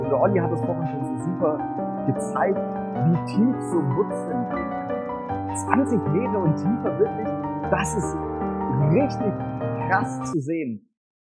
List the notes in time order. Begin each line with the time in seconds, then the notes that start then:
Already playing: D#2 A#2 C3 A#3 D#4 F4 A#4 D#5 G5
0.04 D#5
0.24 A#2 A#4
0.44 G5
0.63 C3 D#5
0.82 G5
1.01 D#4
1.20 F4
1.39 D4 D#4
1.59 G5
1.78 G3 D5
1.97 D#5
2.16 A3 D5
2.36 D#5
2.56 G3 D5
2.76 G5
2.95 B2 F#5
3.15 B5
3.33 D4 F#4
3.53 G#4
3.72 F#3 F#4
3.91 B5
4.10 B3 D5
4.31 F#5
4.50 C#4 D5 F#5 D6
4.56 B6
4.71 F#5
4.90 B3 D5
5.09 B5
5.29 G2 G5
5.49 A#5
5.68 D4 G4
5.87 A4
6.06 G3 G4
6.26 A#5
6.46 D3 D5
6.66 G5
6.86 D#3 D5
7.06 G5
7.25 D3 D5
7.44 A#5
7.63 D#2 G5
7.83 A#5
8.03 D#4 G4
8.23 A4
8.41 G3 G4
8.61 A#5
8.81 A#2 D#5
9.00 G5
9.20 C3 D#5
9.40 G5
9.60 A#2 D#5
9.81 A#5
10.01 C3 G5
10.21 D6